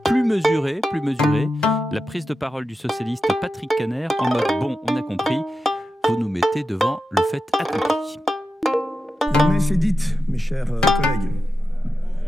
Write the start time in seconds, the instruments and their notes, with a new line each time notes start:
Already playing: koto A2
0.06 shamisen G4
0.45 shamisen A4
0.83 shamisen G4
1.19 koto D3
1.24 shamisen D4
1.63 koto A3
2.89 shamisen G4
3.24 shamisen A4
3.30 shamisen G4
3.70 shamisen A4
4.10 shamisen G4
4.19 shamisen C6
4.24 shamisen G5 A5
4.31 shamisen D5 D#5
4.39 shamisen A4 C5
4.45 shamisen D#4 G4
4.88 shamisen D4
5.19 shamisen G4
5.26 shamisen D#4
5.66 shamisen G4
6.04 shamisen A4
6.43 shamisen A4
6.81 shamisen C5
7.17 shamisen A4
7.54 shamisen G4
7.65 shamisen C3 D3
7.73 shamisen D#3 G3
7.78 shamisen A3 C4
7.85 shamisen D4
7.90 shamisen D#4
8.28 shamisen G4
8.66 shamisen C4
9.21 shamisen D4
9.34 koto D3
9.40 shamisen D4
10.83 koto G3
10.87 shamisen G4
11.04 koto D4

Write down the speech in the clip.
Plus mesurée, plus mesurée, la prise de parole du socialiste Patrick Caner en mode «bon, on a compris, vous nous mettez devant le fait accompli». La messe est dite, mes chers euh, collègues.